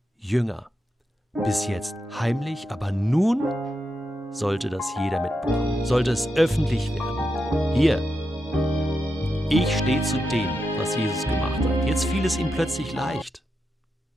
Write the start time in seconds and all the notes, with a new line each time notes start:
1.35 G#2 D#4 G#4
1.40 C5 G5
3.40 C#3 C#4 G#4
3.45 C5 F5
4.79 G#5 C6
4.96 F5 G#5
5.13 D#5 G5
5.30 C#5 F5
5.44 A#2 D4 G#4 A4
5.48 A#1 G#3 D4 F4 A#4 F5
5.55 A#4
6.50 G#1
7.00 A#5 D6
7.18 D2 G5 A#5
7.35 F5 G#5
7.50 D#2 D#3 G#3 C#4 D#4 G#4 A#4 D#5
8.52 D#2 D#3 G3 C#4 D#4 G4 A#4 D#5
9.22 G1
9.52 G#2 G#3 D#4
9.56 G#1 D#3 G#3 C4 D#4 G4 A#4 G5
9.66 C5
10.27 A#4
10.60 C4 D#4 G#4
11.26 C2 G4
11.57 C#2 C#3 F3 G#3 C4 G#4 C5
11.62 G#3 C4 F4 B4
11.70 C5
12.96 F5 G#5
13.15 C#5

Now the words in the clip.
Jünger. Bis jetzt heimlich, aber nun sollte das jeder mitbekommen, sollte es öffentlich werden. Hier, ich stehe zu dem, was Jesus gemacht hat. Jetzt fiel es ihm plötzlich leicht.